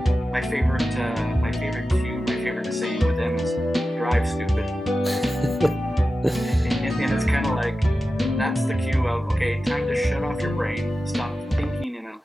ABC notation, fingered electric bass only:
X:1
M:4/4
L:1/16
Q:1/4=81
K:Gmix
V:1 name="Fingered electric bass" clef=bass
B,,,3 ^G,,,3 A,,,4 B,,,4 z2 | E,,3 E,, E,2 E,,2 G,,2 G,,2 C,,2 A,,,2 | B,,,3 A,,,3 B,,,2 A,,,2 G,,,4 z2 | G,,,2 G,,,2 D,,2 B,,,2 G,,,2 G,,,4 G,,,2 |]